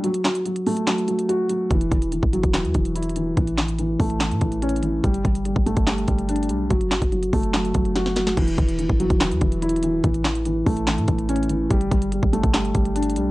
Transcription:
<<
  \new Staff \with { instrumentName = "Felt piano" } { \clef bass \time 4/4 \key e \dorian \tempo 4 = 144 fis8 fis8 fis8 a8 fis8 fis8 fis'8 fis8 | e8 e8 e8 fis8 e8 e8 e'8 e8 | e8 e8 e8 a8 e8 e8 cis'8 e8 | g8 g8 g8 a8 g8 g8 d'8 g8 |
fis8 fis8 fis8 a8 fis8 fis8 fis'8 fis8 | e8 e8 e8 fis8 e8 e8 e'8 e8 | e8 e8 e8 a8 e8 e8 cis'8 e8 | g8 g8 g8 a8 g8 g8 d'8 g8 | }
  \new Staff \with { instrumentName = "808-style bass" } { \clef bass \time 4/4 \key e \dorian r1 | e,,8 e,,8. g,,8 e,,8 e,16 e,,4. | a,,4. a,,8. a,16 a,,4. | g,,8 g,,8. g,,8 g,,8. g,,4 b,,8 |
fis,,8 g,,16 fis,,8. fis,,4 fis,,4. | e,,8 e,,8. g,,8 e,,8 e,16 e,,4. | a,,4. a,,8. a,16 a,,4. | g,,8 g,,8. g,,8 g,,8. g,,4 b,,8 | }
  \new DrumStaff \with { instrumentName = "Drums" } \drummode { \time 4/4 hh16 hh16 <hc hh sn>16 hh16 hh16 hh16 hho16 hh16 <hc hh sn>16 hh16 hh16 hh16 hh8 hh8 | <hh bd>16 hh16 <hh bd>16 hh16 hh16 bd16 hh16 <hh bd>16 <hc hh sn>16 hh16 <hh bd>16 hh16 \tuplet 3/2 { hh16 hh16 hh16 hh16 r16 r16 } | <hh bd>16 hh16 <hc hh sn>16 hh16 hh8 <hho bd>16 hh16 <hc hh sn>16 hh16 <hh bd>16 hh16 \tuplet 3/2 { hh16 hh16 hh16 hh16 r16 r16 } | <hh bd>16 hh16 <hh bd>16 hh16 hh16 bd16 hh16 <hh bd>16 <hc hh sn>16 hh16 <hh bd>16 hh16 \tuplet 3/2 { hh16 hh16 hh16 hh16 r16 r16 } |
<hh bd>16 hh16 <hc hh sn>16 <hh bd>16 hh16 hh16 <hho bd>16 hh16 <hc hh sn>16 hh16 <hh bd>16 hh16 <hh sn>16 sn16 <hh sn>16 sn16 | <cymc hh bd>16 hh16 <hh bd>16 hh16 hh16 bd16 hh16 <hh bd>16 <hc hh sn>16 hh16 <hh bd>16 hh16 \tuplet 3/2 { hh16 hh16 hh16 hh16 r16 r16 } | <hh bd>16 hh16 <hc hh sn>16 hh16 hh8 <hho bd>16 hh16 <hc hh sn>16 hh16 <hh bd>16 hh16 \tuplet 3/2 { hh16 hh16 hh16 hh16 r16 r16 } | <hh bd>16 hh16 <hh bd>16 hh16 hh16 bd16 hh16 <hh bd>16 <hc hh sn>16 hh16 <hh bd>16 hh16 \tuplet 3/2 { hh16 hh16 hh16 hh16 r16 r16 } | }
>>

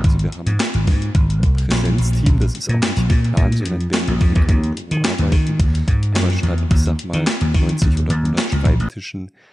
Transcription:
<<
  \new Staff \with { instrumentName = "Slap bass" } { \clef bass \time 4/4 \key bes \minor \tempo 4 = 108 aes,,8 r16 aes,16 r16 aes,,16 aes,8 aes,,8 c,8 bes,,8 bes,,8 | bes,,8 r16 bes,16 r16 bes,,16 bes,8 bes,8 f,8 r16 bes,,16 f,16 fes,16 | ees,8 r16 ees16 r16 ees,16 ees8 ees,8 aes,8 ges,8 fes,8 | ees,8 r16 ees16 r16 ees,16 ees8 ees,8 ees,8 r16 des,16 bes,,16 a,,16 | }
  \new DrumStaff \with { instrumentName = "Drums" } \drummode { \time 4/4 <hh bd>16 hh16 hh16 hh16 <hc hh sn>16 hh16 <hho bd>16 hh16 <hh bd>16 hh16 <hh bd>16 hh16 <hc hh sn>16 hh16 hh16 hh16 | <hh bd>16 hh16 hh16 hh16 <hc hh sn>16 hh16 <hho bd>16 hh16 <hh bd>16 hh16 hh16 hh16 <hc hh sn>16 hh16 <hho bd>16 <hh bd>16 | <hh bd>16 hh16 hh16 hh16 <hc hh sn>16 hh16 <hho bd>16 hh16 <hh bd>16 hh16 <hh bd>16 hh16 <hc hh sn>16 hh16 hh16 hh16 | <hh bd>16 hh16 hh16 hh16 <hc hh sn>16 hh16 <hho bd>16 hh16 <hh bd>16 hh16 hh16 hh16 <hc hh sn>16 hh16 <hh bd>16 hh16 | }
>>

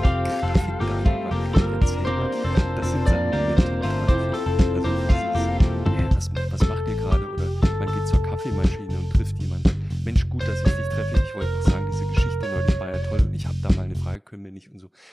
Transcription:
<<
  \new Staff \with { instrumentName = "Lead electric guitar" } { \time 4/4 \key f \major \tempo 4 = 119 f''2. bes'4 | c''4 c''4 d''4 c''8 c''8 | c''8 a'4 c''8 f''4 r4 | r8 c''8 a'4 g'4 a'8 a'8~ |
a'2~ a'8 r4. | r8 c''8 des''4 c''8 bes'8 bes'4 | bes'8 des''4. r2 | }
  \new Staff \with { instrumentName = "Steel-string acoustic guitar" } { \time 4/4 \key f \major <f g c' f' a'>8 <c' f' a'>8 <g c' f' a'>8 <c' f' a'>8 <f g c' f' a'>8 <c' f' a'>8 <g c' f' a'>8 <c' f' bes' d''>8 | <f bes c' f' bes' d''>8 <c' f' bes' d''>8 <c' f' bes' d''>8 <c' f' bes' d''>8 <f bes c' f' bes' d''>8 <c' f' bes' d''>8 <c' f' bes' d''>8 <c' f' bes' d''>8 | <f c' e' a'>8 <c' e' a'>8 <f c' e' a'>8 <c' e' a'>8 <f c' e' a'>8 <c' e' a'>8 <f c' e' a'>8 <c' e' a'>8 | r1 |
r1 | r1 | r1 | }
  \new Staff \with { instrumentName = "Transistor combo organ" } { \time 4/4 \key f \major <f' g' a'>2.~ <f' g' a'>8 <c' d' bes'>8~ | <c' d' bes'>1 | <c' f' a'>1 | r1 |
r1 | r1 | r1 | }
  \new Staff \with { instrumentName = "Clean electric guitar" } { \time 4/4 \key f \major <c' g'>8. <c' a'>8. <bes g'>8 <a f'>8 <bes g'>4 <d' bes'>8 | <bes g'>8. <c' a'>8. <c' a'>4 <bes g'>4 <a f'>8 | <c' g'>8. <c' a'>8. <bes g'>8 <a f'>8 <bes g'>4 <c' a'>8 | r1 |
r1 | r1 | r1 | }
  \new Staff \with { instrumentName = "Picked electric bass" } { \clef bass \time 4/4 \key f \major f,,8 r16 f,,8. g,,8. r16 f,,8 g,,8 f,,8~ | f,,8 r16 f,,8. f,,8 f,8 d,8 e,,8 g,,8 | f,,8 r16 f,,8. f,,8. r16 f,,8 e,,8 g,,8 | f,,8 f,,8 f,,8 a,,8. r16 f,,8 g,,8 g,,8 |
f,,8 r16 f,,8 r16 f,,8 g,,8 f,,8 g,,8 f,,8 | f,,8 f,,8 f,,8 g,,8. r16 f,,8 g,,8 g,,8 | f,,8 r16 f,,8 r16 f,,8 g,,8 f,,8 g,,8 f,,8 | }
  \new DrumStaff \with { instrumentName = "Drums" } \drummode { \time 4/4 <hh bd>8 hho8 <hh bd sn>8 hho8 <hh bd>8 hho8 <hh bd sn>8 <hho bd>8 | hh8 hho8 <hh bd sn>8 hho8 <hh bd>8 hho8 <hh bd sn>8 hho8 | <hh bd>8 hho8 <hh bd sn>8 hho8 <hh bd>8 hho8 <bd sn>8 toml16 tomfh16 | <hh bd>8 hho8 <hh bd sn>8 hho8 <hh bd>8 hho8 <hh bd sn>8 hho8 |
<hh bd>8 hho8 <hh bd sn>8 hho8 <hh bd>8 hho8 <hh bd sn>8 hho8 | <hh bd>8 hho8 <hh bd sn>8 hho8 <hh bd>8 hho8 <hh bd sn>8 hho8 | <hh bd>8 hho8 <hh bd sn>8 hho8 <hh bd>8 hho8 <hh bd sn>8 hho8 | }
>>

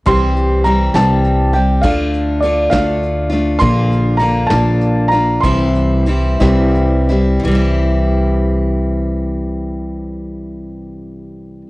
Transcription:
<<
  \new Staff \with { instrumentName = "Felt piano" } { \time 6/8 \key c \mixolydian \tempo 4. = 64 c'''4 bes''8 a''4 g''8 | f''4 d''8 f''4 r8 | c'''4 bes''8 a''4 bes''8 | c'''2 r4 |
r2. | r2. | }
  \new Staff \with { instrumentName = "Steel-string acoustic guitar" } { \time 6/8 \key c \mixolydian <c e g c' g'>4 <e g c' g'>8 <c e g c' g'>4 <g c' g'>8 | <d a d' f'>4 <d a d' f'>8 <d a d' f'>4 <a d' f'>8 | <bes, d bes d' f'>4 <d bes d' f'>8 <bes, d bes d' f'>4 <bes d' f'>8 | <c e g c' e'>4 <e g c' e'>8 <c e g c' e'>4 <g c' e'>8 |
<c e g c' e'>2.~ | <c e g c' e'>2. | }
  \new Staff \with { instrumentName = "Upright bass" } { \clef bass \time 6/8 \key c \mixolydian c,4. c,4. | d,4. d,4. | bes,,4. bes,,4. | c,4. c,4. |
c,2.~ | c,2. | }
  \new DrumStaff \with { instrumentName = "Drums" } \drummode { \time 6/8 <hh bd>8 hh8 hh8 <hh sn>8 hh8 hh8 | <hh bd>8 hh8 hh8 <hh bd sn>8 hh8 hh8 | <hh bd>8 hh8 hh8 <hh sn>8 hh8 hh8 | <hh bd>8 hh8 hh8 <hh bd sn>8 hh8 hh8 |
r4. r4. | r4. r4. | }
>>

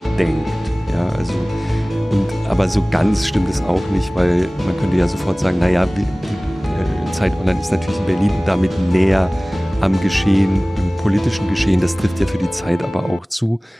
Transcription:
<<
  \new Staff \with { instrumentName = "Clean electric guitar" } { \time 4/4 \key a \major \tempo 4 = 146 <cis' a'>8 <b gis'>8 <cis' a'>4 <cis' a'>4 <e' b'>8 <cis' a'>8 | <cis' a'>8 <d' b'>4 <cis' a'>8 <cis' gis'>4 <cis' gis'>4 | <cis' a'>8 <b gis'>8 <cis' a'>4 <cis' a'>4 <d' b'>8 <cis' a'>8 | <cis' a'>8 <d' b'>4 <cis' a'>8 <a fis'>4 <a fis'>4 |
<b gis'>8 <a fis'>8 <b gis'>4 <b gis'>4 <d' b'>8 <b gis'>8 | <b gis'>8 <d' b'>4 <cis' a'>8 <b gis'>4 <c' a'>4 | <c' a'>8 <b g'>8 <c' a'>4 <c' a'>4 <e' b'>8 <c' a'>8 | <c' a'>8 <e' c''>4 <d' b'>8 <c' a'>4 <c' a'>4 | }
  \new Staff \with { instrumentName = "Steel-string acoustic guitar" } { \time 4/4 \key a \major <a, e gis cis' e'>8. <cis' e'>4.~ <cis' e'>16 <e gis cis' e'>8 <e gis cis' e'>8 <e gis cis' e'>8 | <a, e gis cis' e'>8. <gis cis' e'>4.~ <gis cis' e'>16 <e gis cis' e'>8 <e gis cis' e'>8 <e gis cis' e'>8 | <d fis cis' e'>8. <fis cis' e'>4.~ <fis cis' e'>16 <d fis cis' e'>8 <d fis cis' e'>8 <d fis cis' e'>8 | <d fis cis' e'>8. <fis cis' e'>4.~ <fis cis' e'>16 <d fis cis' e'>8 <d fis cis' e'>8 <d fis cis' e'>8 |
<e b d' gis'>8. <b d' gis'>4.~ <b d' gis'>16 <e b d' gis'>8 <e b d' gis'>8 <e b d' gis'>8 | <e b d' gis'>8. <b d' gis'>4.~ <b d' gis'>16 <e b d' gis'>8 <e b d' gis'>8 <f c' e' a'>8 | <f c' e' a'>8. <c' e' a'>4.~ <c' e' a'>16 <f c' e' a'>8 <f c' e' a'>8 <f c' e' a'>8 | <f c' e' a'>8. <c' e' a'>4.~ <c' e' a'>16 <f c' e' a'>8 <f c' e' a'>8 <f c' e' a'>8 | }
  \new Staff \with { instrumentName = "Fingered electric bass" } { \clef bass \time 4/4 \key a \major a,,8 a,,8 a,,8 a,,8 a,,8 a,,8 a,,8 gis,,8 | a,,8 a,,8 a,,8 a,,8 a,,8 a,,8 a,,8 cis,8 | d,8 d,8 d,8 d,8 d,8 d,8 d,8 cis,8 | d,8 d,8 d,8 d,8 d,8 d,8 d,8 d,8 |
e,8 e,8 e,8 e,8 e,8 e,8 e,8 d,8 | e,8 e,8 e,8 e,8 e,8 e,8 e,8 f,8~ | f,8 f,8 f,8 f,8 f,8 f,8 f,8 e,8 | f,8 f,8 f,8 f,8 r2 | }
  \new DrumStaff \with { instrumentName = "Drums" } \drummode { \time 4/4 <cymc bd>8 <hh bd>8 <hh sn>8 <hh bd>8 <hh bd>8 hh8 <hh sn>8 hh8 | <hh bd>8 hh8 <hh sn>8 hh8 <hh bd>8 <hh bd>8 <hh sn>8 <hh bd>8 | <hh bd>8 <hh bd>8 <hh sn>8 <hh bd>8 <hh bd>8 hh8 <hh sn>8 hh8 | <hh bd>8 hh8 <hh sn>8 <hh bd>8 <hh bd>8 <hh bd>8 <hh sn>8 <hho bd>8 |
<hh bd>8 <hh bd>8 <hh sn>8 <hh bd>8 <hh bd>8 hh8 <hh sn>8 hh8 | <hh bd>8 hh8 <hh sn>8 hh8 <hh bd>8 <hh bd>8 <hh sn>8 <hh bd>8 | hh8 <hh bd>8 <hh sn>8 <hh bd>8 <hh bd>8 hh8 <hh sn>8 hh8 | <hh bd>8 hh8 <hh sn>8 <hh bd>8 r4 r4 | }
>>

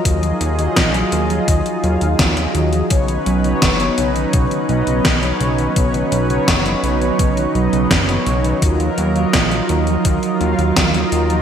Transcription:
<<
  \new Staff \with { instrumentName = "Analog synth pad" } { \time 4/4 \key ees \minor \tempo 4 = 84 << { <ees' f' aes'>1 | <cis' b'>1~ | <cis' b'>1 | <f' bes'>1 | } \\ { ges1~ | ges1~ | ges1~ | ges1 | } >> }
  \new Staff \with { instrumentName = "Analog polysynth" } { \time 4/4 \key ees \minor <ges f' ees''>8. <ges f' ees''>4 <ges f' ees''>8. <ges f' f''>8. <ges f' ees''>8. | <b dis' cis''>8. <b dis' cis''>4 <b dis' cis''>8. <b dis' dis''>8. <b dis' cis''>8. | <b dis' cis''>8. <b dis' cis''>4 <b dis' cis''>8. <b dis' dis''>8. <b dis' cis''>8. | <ges f' ees''>8. <ges f' ees''>4 <ges f' ees''>8. <ges f' f''>8. <ges f' ees''>8. | }
  \new Staff \with { instrumentName = "Synth arpeggio sound" } { \clef bass \time 4/4 \key ees \minor ees16 f16 ges16 ees16 f16 ges16 ees16 f16 ees16 f16 ges16 ees16 f16 ges16 ees16 f16 | cis16 dis16 fis16 cis16 dis16 fis16 cis16 dis16 cis16 dis16 fis16 cis16 r16 fis16 cis16 dis16 | cis16 dis16 fis16 cis16 dis16 fis16 cis16 dis16 cis16 dis16 fis16 cis16 dis16 fis16 cis16 dis16 | ees16 f16 ges16 ees16 f16 ges16 ees16 f16 ees16 f16 ges16 ees16 f16 ges16 ees16 f16 | }
  \new Staff \with { instrumentName = "Analog synth bass" } { \clef bass \time 4/4 \key ees \minor ees,8 ees,8 bes,,8 ees,8 ees,16 r16 ees,16 ees,16 ees,8 ees,8 | b,,8 b,,8 fis,,8 b,,8 b,,16 r16 b,,16 b,,16 b,,8 b,,8 | b,,8 b,,8 fis,,8 b,,8 b,,8 b,,16 b,,16 fis,,8 b,,8 | ees,8 ees,8 bes,,8 ees,8 ees,16 r16 ees,16 ees,16 ees,8 ees,8 | }
  \new DrumStaff \with { instrumentName = "Drums" } \drummode { \time 4/4 <hh bd>16 hh16 hh16 hh16 <hh bd sn>16 hh16 hh16 hh16 <hh bd>16 hh16 hh16 hh16 <hh bd sn>16 <hh sn>16 hh16 hh16 | <hh bd>16 hh16 hh16 hh16 <hh bd sn>16 hh16 hh16 hh16 <hh bd>16 hh16 hh16 hh16 <hh bd sn>16 hh16 hh16 hh16 | <hh bd>16 hh16 hh16 hh16 <hh bd sn>16 hh16 hh16 hh16 <hh bd>16 hh16 hh16 hh16 <hh bd sn>16 <hh sn>16 hh16 hh16 | <hh bd>16 hh16 hh16 hh16 <hh bd sn>16 hh16 hh16 hh16 <hh bd>16 hh16 hh16 hh16 <hh bd sn>16 hh16 hh16 hh16 | }
>>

